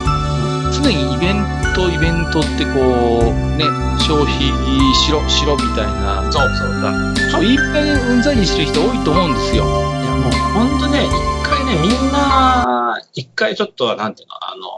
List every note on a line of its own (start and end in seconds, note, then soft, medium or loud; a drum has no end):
0.00 0.45 C4 medium
0.00 0.83 D4 medium
0.00 3.18 F#4 medium
0.00 1.62 A4 medium
0.00 3.17 D5 medium
0.05 0.40 D2 loud
0.05 3.20 D3 medium
0.05 6.33 A5 medium
0.05 1.69 E6 loud
0.05 kick loud
0.05 ride medium
0.45 1.23 C4 medium
0.64 0.82 D2 loud
0.83 1.19 D2 medium
0.83 2.01 D4 medium
0.83 snare loud
0.83 ride medium
0.83 tambourine medium
1.23 1.58 D2 loud
1.23 2.41 C4 medium
1.63 1.98 D2 loud
1.63 2.80 A4 medium
1.63 2.79 F#6 medium
1.63 kick medium
1.63 ride medium
2.02 2.38 D2 medium
2.02 3.29 D4 medium
2.02 kick medium
2.42 2.77 D2 loud
2.42 3.60 C4 medium
2.42 snare loud
2.42 ride medium
2.42 tambourine medium
2.81 3.16 D2 loud
2.81 3.29 A4 medium
3.21 3.56 C2 loud
3.21 6.37 C3 medium
3.21 9.49 G4 medium
3.21 6.34 E5 medium
3.21 kick loud
3.21 ride medium
3.61 4.38 B3 medium
3.61 4.02 E6 medium
3.80 3.98 C2 loud
4.00 4.35 C2 medium
4.00 4.20 D4 medium
4.00 4.82 D6 medium
4.00 snare loud
4.00 ride medium
4.00 tambourine medium
4.20 5.18 E4 medium
4.39 4.74 C2 loud
4.39 5.57 B3 medium
4.79 5.14 C2 loud
4.79 5.97 G4 medium
4.79 5.61 C6 medium
4.79 kick medium
4.79 ride medium
5.18 5.53 C2 loud
5.18 6.45 E4 medium
5.58 5.93 C2 loud
5.58 6.45 B3 medium
5.58 6.40 E6 medium
5.58 snare loud
5.58 ride medium
5.58 tambourine medium
5.98 6.32 C2 loud
5.98 7.95 G4 medium
6.37 6.72 G1 loud
6.37 9.53 G2 medium
6.37 12.64 D5 medium
6.37 9.50 F5 medium
6.37 12.64 C6 medium
6.37 7.20 F6 loud
6.37 kick loud
6.37 ride soft
6.77 7.55 C4 medium
6.96 7.14 G1 loud
7.15 7.51 G1 medium
7.15 8.34 D4 medium
7.15 7.58 A6 medium
7.15 snare loud
7.15 ride medium
7.15 tambourine medium
7.55 7.90 G1 loud
7.55 8.74 C4 medium
7.55 8.31 G6 medium
7.95 8.30 G1 loud
7.95 9.12 G4 medium
7.95 kick medium
7.95 ride medium
8.35 8.70 G1 medium
8.35 9.95 D4 medium
8.35 kick medium
8.74 9.09 G1 medium
8.74 9.92 C4 medium
8.74 snare loud
8.74 ride medium
8.74 tambourine medium
9.13 9.48 G1 loud
9.13 9.61 G4 medium
9.13 10.33 C6 loud
9.13 kick medium
9.53 9.88 D2 loud
9.53 12.64 D3 medium
9.53 12.64 A4 medium
9.53 12.64 F#5 medium
9.53 kick loud
9.53 ride medium
9.92 10.71 C4 medium
10.12 10.30 D2 loud
10.31 10.66 D2 medium
10.31 11.49 D4 medium
10.31 11.12 C6 medium
10.31 snare loud
10.31 ride medium
10.31 tambourine medium
10.71 11.06 D2 loud
10.71 11.90 C4 medium
11.11 11.45 D2 loud
11.11 12.29 A4 medium
11.11 11.49 C6 medium
11.11 kick medium
11.11 ride medium
11.50 11.85 D2 loud
11.50 12.64 D4 medium
11.50 12.32 D6 loud
11.90 12.24 D2 loud
11.90 12.64 C4 medium
11.90 snare loud
11.90 ride medium
11.90 tambourine medium
12.29 12.64 D2 loud
12.29 12.64 A4 medium
12.29 12.64 C6 medium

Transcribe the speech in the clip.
うん常にイベント、イベントってこう、ね、消費しろ、しろみたいな、そうそうそう。そういい加減うんざりしてる人多いと思うんですよ。いや、もうね、ほんとね、一回ね、みんな、一回ちょっと、なんていうの、あの、